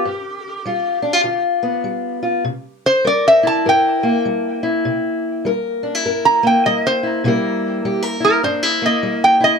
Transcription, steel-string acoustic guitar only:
0.05 G2
0.65 G3 F4
1.02 D4
1.13 F4
1.24 D3 F4
1.63 B3
1.84 G3
2.23 F4
2.45 C3
3.05 G3 A#4
3.43 E4
3.65 G2 A#4
4.03 A#3
4.25 G3
4.63 E4
4.85 C3
5.45 G3 A#4
5.83 D4
5.95 E4
6.05 G2 A#4
6.43 A#3
6.66 G3
7.03 E4
7.24 C3 G3 A#3 E4 A#4
7.85 G3 G4
8.03 A#4
8.20 E4
8.43 G2 D4
8.63 E4
8.82 A#3
9.03 G3
9.40 E4

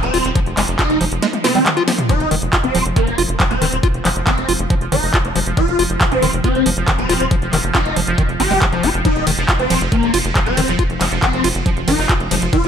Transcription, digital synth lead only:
0.03 C4
0.79 D#4
1.44 C4
2.09 D#4
2.64 C4
2.96 A#3
3.51 C4
4.27 C4
4.92 D#4
5.57 F4
6.12 C4
6.44 C4
6.99 C4
7.75 D#4
8.40 G4
9.05 D#4
9.59 C4
9.92 A#3
10.46 C4
11.22 C4
11.88 D#4
12.53 F4

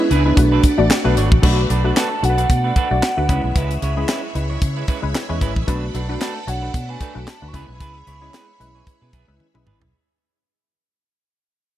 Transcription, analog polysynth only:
0.00 G#3 B3 C#4 E4 B4
0.25 G#3 B3 C#4 E4 B4
0.37 A3 B3 D4 F#4 B4
0.78 A3 B3 D4 F#4 D5
1.04 A3 B3 D4 F#4 B4
1.42 A3 D4 F#4 B4
1.84 A3 D4 F#4 B4
2.22 A3 D4 F#4 A4
2.30 B4
2.90 A3 D4 F#4 D5
3.17 A3 D4 F#4 B4
3.29 G#3 C#4 E4 B4
3.97 G#3 C#4 E4 G#4
4.35 G#3 C#4 E4 B4
5.02 G#3 C#4 E4 B4
5.29 G#3 C#4 E4 B4
5.67 A3 D4 F#4 B4
6.09 A3 D4 F#4 B4
6.47 A3 D4 F#4 C#5
7.15 A3 D4 F#4 B4
7.41 A3 D4 F#4 B4
7.53 G#3 C#4 E4 B4
8.21 G#3 C#4 E4 C#5
8.60 G#3 C#4 E4 B4
9.28 G#3 C#4 E4 B4
9.54 G#3 C#4 E4 B4

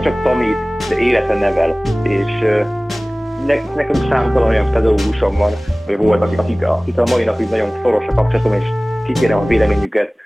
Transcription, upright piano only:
Already playing: F3 A3 G4 E5
1.84 A3 D4 A4
3.93 D#3 A#3 C4 G4
4.99 A#4
5.35 C5
5.70 D5
6.02 F3 A3 D#4
6.06 G4
9.15 E3 C4 D4 C5

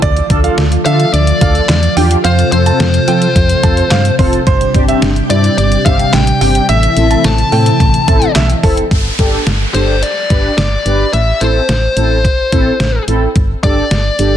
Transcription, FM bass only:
0.02 D2
0.30 D2
0.58 D2
0.86 D3
1.13 D2
1.41 D2
1.69 E2
1.97 E2
2.24 F2
2.52 F2
2.80 F2
3.08 F3
3.36 F2
3.64 F2
3.91 G2
4.19 F1
4.47 G1
4.75 G1
5.02 G1
5.30 G2
5.58 G1
5.86 G1
6.13 A1
6.41 G1
6.69 A1
6.97 A1
7.25 A1
7.52 A2
7.80 A1
8.08 A1
8.36 B1
8.63 F1
8.91 G1
9.19 G1
9.47 G1
9.74 G1
10.30 G1
10.58 G1
10.86 G1
11.13 A1
11.41 A1
11.69 A1
11.97 A1
12.53 A1
12.80 A1
13.08 A1
13.36 G1
13.63 G1
13.91 G1
14.19 G1

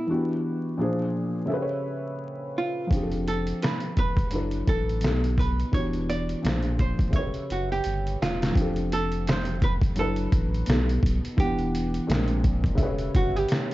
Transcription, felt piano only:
Already playing: A4 D#5
0.07 E3 B3 D4 F#4
0.12 G4
0.77 A#2 F3 D4 G#4
0.82 C5
1.46 C#3 E5
1.50 G4 A4 B4
1.56 C5
1.62 C#5
2.87 F3 C4
2.92 D4 G4
2.97 G#4
3.03 A4
4.30 F#3 D4 E4 A4
4.35 B4
5.01 B2 B3 D#4 G4
5.06 A4
5.72 E3 B3 D4 F#4
5.76 G4
6.42 A#2 F3 D4 G#4
6.47 C5
7.10 C#3 E5
7.14 G4 A4 B4
7.20 C#5
8.52 F3 C4
8.57 D4 G4
8.62 A4
9.95 F#3 D4 E4 A4
10.00 B4
10.66 B2 B3 D#4 G4
10.71 A4
11.37 E3 B3 D4 F#5
11.42 G4
12.07 A#2 G#3 C4 D4
12.12 A#4
12.75 C#3 A4 E5
12.81 G4 B4 C#5

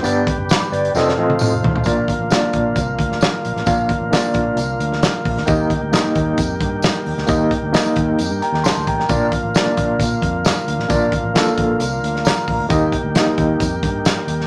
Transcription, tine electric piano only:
0.02 B3 D4 G4 D5
0.51 B5 D6
0.72 B4 D5
0.95 C4 F4 A4 D#5
1.18 C4 F4 A4 D#5
1.85 A#3 D4 F4 D5
2.30 A#3 D4 F4 D5
3.66 A#3 D4 F4 F5
4.11 A#3 D4 F4 D5
5.47 A#3 D#4 G4 D#5
5.92 A#3 D#4 G4 D#5
7.27 A#3 D#4 G4 D#5
7.73 A#3 D#4 G4 D#5
8.42 G5 A#5
8.64 A5 C6
8.88 G5 A#5
9.09 A#3 D4 F4 D5
9.55 A#3 D4 F4 D5
10.88 A#3 D4 F4 D5
11.34 A#3 D4 F4 A4
12.25 A#5
12.69 A#3 D#4 G4 D#5
13.15 A#3 D#4 G4 D#5

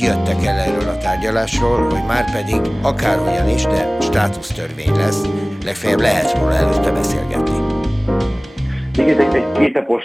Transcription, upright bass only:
0.05 F2
0.42 C2
0.65 muted upright bass stroke
0.79 A#1
1.16 G#1
1.53 G1
1.77 muted upright bass stroke
1.90 F1
2.27 G#1
2.64 G1
3.01 A#1
3.39 C2
3.75 D#2
4.13 G2
4.36 muted upright bass stroke
4.50 A#2
4.86 G#2
5.23 G2
5.60 F2
5.98 D2
6.21 muted upright bass stroke
6.34 C2
6.72 A#1
7.09 F1
7.46 G1
7.84 G#1
8.21 A#1
8.44 muted upright bass stroke
8.57 C2
8.94 D#2
9.31 F2

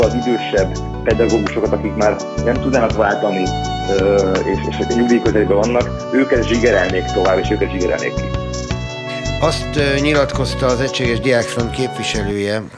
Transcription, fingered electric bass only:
0.03 D2
0.57 A1
1.11 D2
1.66 D2
2.38 D2
2.90 D2
3.46 A1
3.99 D2
4.54 D2
5.26 D2
5.81 B1
6.35 F#1
6.90 B1
7.44 B1
8.17 B1
8.71 B1
9.25 F#1
9.78 B1
10.34 B1
11.05 B1
11.60 C#2
12.14 A1

